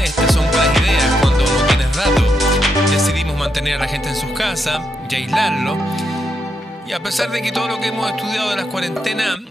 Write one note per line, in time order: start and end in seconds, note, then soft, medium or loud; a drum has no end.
0.06 open hi-hat loud
0.06 ride medium
0.06 shaker medium
0.17 0.50 A1 loud
0.17 0.50 C4 medium
0.17 0.50 E4 medium
0.17 0.50 A4 medium
0.17 0.50 B4 medium
0.17 0.50 E5 loud
0.17 0.50 E5 medium
0.17 closed hi-hat medium
0.17 shaker soft
0.29 kick loud
0.29 closed hi-hat medium
0.29 shaker soft
0.41 closed hi-hat soft
0.41 shaker soft
0.53 0.85 A1 loud
0.53 0.68 C4 loud
0.53 0.68 E4 medium
0.53 0.68 A4 medium
0.53 0.68 B4 medium
0.53 0.68 E5 loud
0.53 open hi-hat loud
0.53 ride medium
0.53 shaker medium
0.64 closed hi-hat medium
0.64 shaker soft
0.76 kick loud
0.76 clap loud
0.76 closed hi-hat medium
0.76 shaker soft
0.88 1.20 A1 loud
0.88 1.20 C4 medium
0.88 1.20 E4 medium
0.88 1.20 A4 medium
0.88 1.20 B4 medium
0.88 1.20 G5 medium
0.88 closed hi-hat soft
0.88 shaker soft
0.99 open hi-hat loud
0.99 ride medium
0.99 shaker medium
1.11 closed hi-hat medium
1.11 shaker soft
1.23 1.56 G1 loud
1.23 1.55 D4 medium
1.23 1.55 G4 medium
1.23 1.55 B4 loud
1.23 kick loud
1.23 closed hi-hat medium
1.23 shaker soft
1.35 closed hi-hat soft
1.35 shaker soft
1.46 open hi-hat loud
1.46 ride medium
1.46 shaker medium
1.58 1.72 G1 loud
1.58 1.74 D4 medium
1.58 1.74 G4 medium
1.58 1.74 D5 medium
1.58 closed hi-hat medium
1.58 shaker soft
1.70 kick loud
1.70 clap loud
1.70 closed hi-hat medium
1.70 shaker soft
1.81 closed hi-hat soft
1.81 shaker soft
1.93 open hi-hat loud
1.93 ride medium
1.93 shaker medium
2.05 2.38 G1 loud
2.05 2.37 D4 medium
2.05 2.37 G4 medium
2.05 2.37 B4 loud
2.05 2.37 B4 medium
2.05 closed hi-hat medium
2.05 shaker soft
2.17 kick loud
2.17 closed hi-hat medium
2.17 shaker soft
2.28 closed hi-hat soft
2.28 shaker soft
2.40 2.73 G1 loud
2.40 2.56 D4 loud
2.40 2.56 G4 medium
2.40 2.56 B4 loud
2.40 open hi-hat loud
2.40 ride medium
2.40 shaker medium
2.52 closed hi-hat medium
2.52 shaker soft
2.63 clap loud
2.63 closed hi-hat medium
2.63 shaker soft
2.75 3.08 G2 loud
2.75 3.08 D4 medium
2.75 3.08 G4 medium
2.75 3.08 D5 medium
2.75 3.08 D5 loud
2.75 closed hi-hat soft
2.75 shaker soft
2.87 open hi-hat loud
2.87 ride medium
2.87 shaker medium
2.99 closed hi-hat medium
2.99 shaker soft
3.10 4.96 C3 medium
3.10 4.96 B3 medium
3.10 4.96 A4 medium
3.10 crash medium
3.10 sub drop medium
3.34 closed hi-hat medium
3.34 shaker medium
3.46 3.64 D5 medium
3.57 closed hi-hat soft
3.57 shaker soft
3.81 3.99 G5 medium
3.81 closed hi-hat medium
3.81 shaker medium
3.92 closed hi-hat soft
4.04 closed hi-hat soft
4.04 shaker soft
4.16 closed hi-hat soft
4.28 closed hi-hat medium
4.28 shaker medium
4.39 closed hi-hat soft
4.39 shaker soft
4.51 closed hi-hat soft
4.51 shaker soft
4.63 closed hi-hat soft
4.63 shaker soft
4.74 4.93 G5 medium
4.74 closed hi-hat medium
4.74 shaker medium
4.86 closed hi-hat soft
4.86 shaker soft
4.98 6.84 G2 medium
4.98 6.84 E3 medium
4.98 6.84 B3 medium
4.98 6.84 G4 medium
4.98 closed hi-hat soft
4.98 shaker soft
5.10 closed hi-hat soft
5.10 shaker soft
5.21 closed hi-hat medium
5.21 shaker medium
5.33 5.51 A5 medium
5.33 closed hi-hat soft
5.33 shaker soft
5.45 closed hi-hat soft
5.45 shaker soft
5.56 closed hi-hat soft
5.56 shaker soft
5.68 5.76 G5 medium
5.68 closed hi-hat medium
5.68 shaker medium
5.80 5.87 G5 medium
5.80 closed hi-hat soft
5.80 shaker soft
5.92 closed hi-hat soft
5.92 shaker soft
6.04 shaker soft
6.15 closed hi-hat medium
6.15 shaker medium
6.27 closed hi-hat soft
6.27 shaker soft
6.38 closed hi-hat soft
6.38 shaker soft
6.50 closed hi-hat soft
6.50 shaker soft
6.62 closed hi-hat medium
6.62 shaker medium
6.74 closed hi-hat soft
6.74 shaker soft
6.85 8.71 C3 medium
6.85 9.36 B3 medium
6.85 8.71 A4 medium
6.85 closed hi-hat soft
6.85 shaker soft
6.97 closed hi-hat soft
6.97 shaker soft
7.09 closed hi-hat medium
7.09 shaker medium
7.21 7.39 D5 medium
7.21 closed hi-hat soft
7.21 shaker soft
7.32 closed hi-hat soft
7.32 shaker soft
7.44 closed hi-hat soft
7.44 shaker soft
7.56 7.74 G5 medium
7.56 closed hi-hat medium
7.56 shaker medium
7.67 closed hi-hat soft
7.67 shaker soft
7.79 closed hi-hat soft
7.79 shaker soft
7.91 closed hi-hat soft
7.91 shaker soft
8.03 8.21 G5 medium
8.03 closed hi-hat medium
8.03 shaker medium
8.14 closed hi-hat soft
8.14 shaker soft
8.26 closed hi-hat soft
8.26 shaker soft
8.38 closed hi-hat soft
8.38 shaker soft
8.49 closed hi-hat medium
8.49 shaker medium
8.61 closed hi-hat soft
8.61 shaker soft
8.73 9.36 D3 medium
8.73 9.36 G4 medium
8.73 closed hi-hat soft
8.73 shaker soft
8.85 closed hi-hat soft
8.85 shaker soft
8.96 9.15 E5 medium
8.96 closed hi-hat medium
8.96 shaker medium
9.08 closed hi-hat soft
9.08 shaker soft
9.20 closed hi-hat soft
9.20 shaker soft
9.31 closed hi-hat soft
9.31 shaker soft